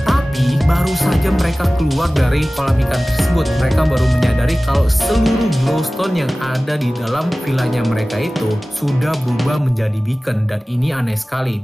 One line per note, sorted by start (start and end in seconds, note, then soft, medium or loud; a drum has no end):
0.00 0.62 C#5 loud
0.08 0.19 C#2 loud
0.08 kick loud
0.08 snare loud
0.08 closed hi-hat medium
0.08 shaker soft
0.23 0.62 C#3 medium
0.35 open hi-hat medium
0.35 shaker medium
0.49 closed hi-hat medium
0.49 shaker soft
0.61 0.70 C#2 loud
0.61 1.38 F5 loud
0.61 kick loud
0.61 closed hi-hat medium
0.61 shaker soft
0.75 0.83 C#3 medium
0.75 closed hi-hat soft
0.87 open hi-hat loud
0.87 shaker medium
1.00 1.09 C#3 medium
1.00 1.09 F3 medium
1.00 1.10 G#3 medium
1.00 1.10 B3 medium
1.00 1.10 D#4 loud
1.00 closed hi-hat medium
1.00 shaker soft
1.12 1.31 B1 medium
1.12 kick loud
1.12 snare loud
1.12 closed hi-hat medium
1.12 shaker soft
1.26 1.35 F3 medium
1.26 1.35 G#3 medium
1.26 1.35 B3 medium
1.26 1.36 D#4 loud
1.38 1.48 C#2 medium
1.38 open hi-hat medium
1.38 shaker medium
1.53 closed hi-hat soft
1.53 shaker soft
1.64 1.74 D#2 loud
1.64 1.75 F#3 medium
1.64 1.75 A#3 medium
1.64 1.75 C#4 medium
1.64 1.75 F4 loud
1.64 kick loud
1.64 closed hi-hat medium
1.64 shaker soft
1.79 closed hi-hat soft
1.91 open hi-hat medium
1.91 shaker medium
2.05 2.12 D#2 medium
2.05 closed hi-hat medium
2.05 shaker soft
2.16 2.26 D#2 medium
2.16 2.64 A#4 loud
2.16 kick loud
2.16 snare loud
2.16 closed hi-hat medium
2.16 shaker soft
2.30 2.38 A#1 medium
2.42 open hi-hat medium
2.42 shaker medium
2.56 closed hi-hat medium
2.56 shaker soft
2.68 2.77 A#2 medium
2.68 2.96 C#5 loud
2.68 kick loud
2.68 closed hi-hat medium
2.68 shaker soft
2.81 2.90 F#3 medium
2.81 2.91 A#3 medium
2.81 2.91 C#4 medium
2.81 2.91 F4 medium
2.81 closed hi-hat soft
2.93 3.47 D#5 loud
2.93 open hi-hat loud
2.93 shaker medium
3.08 3.16 A#1 medium
3.08 closed hi-hat medium
3.08 shaker soft
3.18 3.68 F#3 loud
3.18 3.68 A#3 medium
3.18 3.68 C#4 medium
3.18 3.68 F4 loud
3.18 kick loud
3.18 snare loud
3.18 closed hi-hat medium
3.18 shaker soft
3.34 3.41 C#2 medium
3.45 3.55 A#1 medium
3.45 3.71 C#5 loud
3.45 open hi-hat medium
3.45 shaker medium
3.59 3.67 C#2 loud
3.59 closed hi-hat medium
3.59 shaker soft
3.70 3.82 F#3 medium
3.70 3.82 A#3 medium
3.70 3.82 C#4 medium
3.70 3.82 D#4 loud
3.70 5.22 D#5 loud
3.70 kick loud
3.70 closed hi-hat medium
3.70 shaker soft
3.85 closed hi-hat soft
3.97 kick medium
3.97 open hi-hat loud
3.97 shaker medium
4.11 4.19 D#2 medium
4.11 closed hi-hat medium
4.11 shaker soft
4.23 4.33 D#2 loud
4.23 kick loud
4.23 snare loud
4.23 closed hi-hat medium
4.23 shaker soft
4.37 4.75 A#1 medium
4.49 open hi-hat medium
4.49 shaker medium
4.63 closed hi-hat medium
4.63 shaker soft
4.75 4.84 D#2 loud
4.75 kick loud
4.75 closed hi-hat medium
4.75 shaker soft
4.89 4.97 A#1 medium
4.89 closed hi-hat soft
4.99 5.62 F#3 medium
4.99 5.63 A#3 medium
4.99 5.63 C#4 medium
4.99 5.63 F4 loud
4.99 open hi-hat loud
4.99 shaker medium
5.15 5.23 A#1 medium
5.15 closed hi-hat medium
5.15 shaker soft
5.26 snare loud
5.26 closed hi-hat medium
5.26 shaker soft
5.41 closed hi-hat soft
5.52 open hi-hat medium
5.52 shaker medium
5.66 5.75 F#3 medium
5.66 5.75 A#3 medium
5.66 5.75 C#4 medium
5.66 5.75 F4 loud
5.66 closed hi-hat medium
5.66 shaker soft
5.77 7.56 G#2 medium
5.77 7.56 F#3 medium
5.77 7.56 B3 medium
5.77 7.57 D#4 medium
5.77 5.92 F#4 loud
5.77 5.92 G#4 medium
5.77 5.93 B4 loud
5.77 closed hi-hat medium
5.93 closed hi-hat soft
6.03 6.44 F#4 medium
6.03 6.44 G#4 medium
6.03 6.44 B4 medium
6.03 closed hi-hat medium
6.18 closed hi-hat soft
6.29 snare loud
6.29 closed hi-hat medium
6.44 closed hi-hat soft
6.55 closed hi-hat medium
6.70 closed hi-hat soft
6.81 6.95 F#4 medium
6.81 6.96 G#4 medium
6.81 6.96 B4 medium
6.81 closed hi-hat medium
6.95 closed hi-hat soft
7.06 muted clean electric guitar stroke soft
7.06 closed hi-hat medium
7.21 7.53 F#4 medium
7.21 7.53 G#4 medium
7.21 7.53 B4 medium
7.21 closed hi-hat soft
7.32 snare loud
7.32 closed hi-hat medium
7.47 closed hi-hat soft
7.58 9.58 C#2 medium
7.58 9.58 F3 medium
7.58 9.58 G#3 medium
7.58 9.58 B3 medium
7.58 8.01 C#4 medium
7.58 9.58 D#4 medium
7.58 8.01 F4 medium
7.58 8.02 B4 medium
7.58 closed hi-hat medium
7.73 closed hi-hat soft
7.85 closed hi-hat medium
7.99 closed hi-hat soft
8.10 8.50 C#4 medium
8.10 8.51 F4 medium
8.10 8.51 B4 medium
8.10 closed hi-hat medium
8.25 closed hi-hat soft
8.36 snare loud
8.36 closed hi-hat medium
8.51 closed hi-hat soft
8.62 closed hi-hat medium
8.77 closed hi-hat soft
8.88 9.02 C#4 medium
8.88 9.03 F4 medium
8.88 9.03 B4 medium
8.88 closed hi-hat medium
9.02 closed hi-hat soft
9.14 muted clean electric guitar stroke soft
9.14 closed hi-hat medium
9.28 9.58 C#4 medium
9.28 9.58 F4 medium
9.28 9.58 B4 medium
9.28 closed hi-hat soft
9.39 snare loud
9.39 closed hi-hat medium
9.54 closed hi-hat soft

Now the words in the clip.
Tapi baru saja mereka keluar dari kolam ikan tersebut, mereka baru menyadari kalau seluruh glowstone yang ada di dalam villanya mereka itu sudah berubah menjadi beacon dan ini aneh sekali.